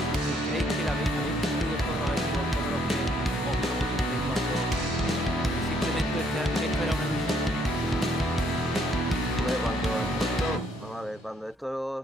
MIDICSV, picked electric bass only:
0, 0, Header, 1, 2, 480
1, 0, Start_track
1, 0, Key_signature, 1, "minor"
1, 0, Tempo, 365854
1, 426, Time_signature, 4, 2, 24, 8
1, 15154, End_track
2, 0, Start_track
2, 0, Title_t, "Picked electric bass"
2, 0, Program_c, 0, 34
2, 0, Note_on_c, 0, 28, 86
2, 164, Note_off_c, 0, 28, 0
2, 187, Note_on_c, 0, 38, 92
2, 410, Note_off_c, 0, 38, 0
2, 438, Note_on_c, 0, 38, 102
2, 651, Note_off_c, 0, 38, 0
2, 659, Note_on_c, 0, 38, 93
2, 885, Note_off_c, 0, 38, 0
2, 902, Note_on_c, 0, 38, 98
2, 1350, Note_off_c, 0, 38, 0
2, 1388, Note_on_c, 0, 50, 105
2, 1610, Note_off_c, 0, 50, 0
2, 1632, Note_on_c, 0, 33, 91
2, 1852, Note_off_c, 0, 33, 0
2, 1873, Note_on_c, 0, 38, 75
2, 2093, Note_off_c, 0, 38, 0
2, 2116, Note_on_c, 0, 38, 90
2, 2334, Note_off_c, 0, 38, 0
2, 2355, Note_on_c, 0, 28, 109
2, 2574, Note_off_c, 0, 28, 0
2, 2584, Note_on_c, 0, 28, 88
2, 2808, Note_off_c, 0, 28, 0
2, 2827, Note_on_c, 0, 28, 85
2, 3049, Note_off_c, 0, 28, 0
2, 3081, Note_on_c, 0, 40, 96
2, 3297, Note_off_c, 0, 40, 0
2, 3320, Note_on_c, 0, 28, 93
2, 3536, Note_off_c, 0, 28, 0
2, 3548, Note_on_c, 0, 28, 81
2, 3770, Note_off_c, 0, 28, 0
2, 3791, Note_on_c, 0, 28, 77
2, 4011, Note_off_c, 0, 28, 0
2, 4035, Note_on_c, 0, 36, 87
2, 4254, Note_off_c, 0, 36, 0
2, 4280, Note_on_c, 0, 35, 100
2, 4496, Note_off_c, 0, 35, 0
2, 4518, Note_on_c, 0, 35, 92
2, 4735, Note_off_c, 0, 35, 0
2, 4747, Note_on_c, 0, 35, 91
2, 5192, Note_off_c, 0, 35, 0
2, 5235, Note_on_c, 0, 47, 92
2, 5453, Note_off_c, 0, 47, 0
2, 5468, Note_on_c, 0, 30, 79
2, 5690, Note_off_c, 0, 30, 0
2, 5710, Note_on_c, 0, 35, 83
2, 5931, Note_off_c, 0, 35, 0
2, 5951, Note_on_c, 0, 35, 82
2, 6171, Note_off_c, 0, 35, 0
2, 6190, Note_on_c, 0, 28, 100
2, 6411, Note_off_c, 0, 28, 0
2, 6424, Note_on_c, 0, 28, 95
2, 6647, Note_off_c, 0, 28, 0
2, 6659, Note_on_c, 0, 28, 90
2, 6885, Note_off_c, 0, 28, 0
2, 6913, Note_on_c, 0, 40, 97
2, 7132, Note_off_c, 0, 40, 0
2, 7148, Note_on_c, 0, 28, 90
2, 7357, Note_off_c, 0, 28, 0
2, 7365, Note_on_c, 0, 28, 86
2, 7597, Note_off_c, 0, 28, 0
2, 7615, Note_on_c, 0, 36, 85
2, 7842, Note_off_c, 0, 36, 0
2, 7875, Note_on_c, 0, 38, 92
2, 8088, Note_off_c, 0, 38, 0
2, 8096, Note_on_c, 0, 38, 100
2, 8323, Note_off_c, 0, 38, 0
2, 8336, Note_on_c, 0, 38, 97
2, 8563, Note_off_c, 0, 38, 0
2, 8584, Note_on_c, 0, 38, 99
2, 9030, Note_off_c, 0, 38, 0
2, 9076, Note_on_c, 0, 50, 94
2, 9294, Note_off_c, 0, 50, 0
2, 9311, Note_on_c, 0, 33, 91
2, 9531, Note_off_c, 0, 33, 0
2, 9548, Note_on_c, 0, 38, 86
2, 9770, Note_off_c, 0, 38, 0
2, 9803, Note_on_c, 0, 38, 79
2, 10018, Note_off_c, 0, 38, 0
2, 10041, Note_on_c, 0, 28, 100
2, 10256, Note_off_c, 0, 28, 0
2, 10267, Note_on_c, 0, 28, 96
2, 10489, Note_off_c, 0, 28, 0
2, 10509, Note_on_c, 0, 28, 90
2, 10730, Note_off_c, 0, 28, 0
2, 10759, Note_on_c, 0, 40, 96
2, 10975, Note_off_c, 0, 40, 0
2, 10997, Note_on_c, 0, 28, 102
2, 11214, Note_off_c, 0, 28, 0
2, 11237, Note_on_c, 0, 28, 93
2, 11455, Note_off_c, 0, 28, 0
2, 11479, Note_on_c, 0, 28, 79
2, 11696, Note_off_c, 0, 28, 0
2, 11717, Note_on_c, 0, 28, 80
2, 11935, Note_off_c, 0, 28, 0
2, 11961, Note_on_c, 0, 35, 105
2, 12177, Note_off_c, 0, 35, 0
2, 12193, Note_on_c, 0, 35, 92
2, 12413, Note_off_c, 0, 35, 0
2, 12422, Note_on_c, 0, 35, 88
2, 12870, Note_off_c, 0, 35, 0
2, 12917, Note_on_c, 0, 47, 102
2, 13135, Note_off_c, 0, 47, 0
2, 13149, Note_on_c, 0, 30, 92
2, 13371, Note_off_c, 0, 30, 0
2, 13380, Note_on_c, 0, 35, 81
2, 13606, Note_off_c, 0, 35, 0
2, 13624, Note_on_c, 0, 28, 90
2, 13848, Note_off_c, 0, 28, 0
2, 15154, End_track
0, 0, End_of_file